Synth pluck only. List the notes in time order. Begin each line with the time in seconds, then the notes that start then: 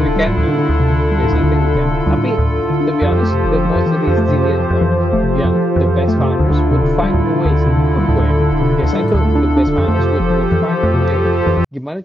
0.16 G3
0.27 A2
0.48 D3
0.59 D3
0.80 C3
0.90 D3
1.11 G3
1.22 A2
1.43 D3
1.54 D3
1.75 C3
1.85 D3
2.07 G3
2.17 A2
2.38 A2
2.49 D2
2.70 D3
2.80 D4
3.02 F3
3.23 A3
3.33 C3
3.54 F3
3.65 F3
3.86 E3
3.97 F3
4.18 A3
4.28 C3
4.50 F3
4.60 F3
4.81 E3
4.92 F3
5.13 A3
5.24 C3
5.45 F3
5.55 F3
5.76 E3
5.87 F3
6.08 A3
6.18 C3
6.40 D3
6.50 D3
6.71 C3
6.82 D3
7.03 G3
7.14 A2
7.35 D3
7.45 D3
7.66 C3
7.77 D3
7.98 G3
8.09 A2
8.30 D3
8.40 D3
8.61 C3
8.72 D3
8.93 G3
9.03 A2
9.25 A3
9.35 D4
9.56 D4
9.67 D3
9.88 A3
9.99 C3
10.20 F3
10.30 F3
10.52 E3
10.62 F3
10.83 A3
10.94 C3
11.15 F3
11.25 F3
11.47 E3
11.57 F3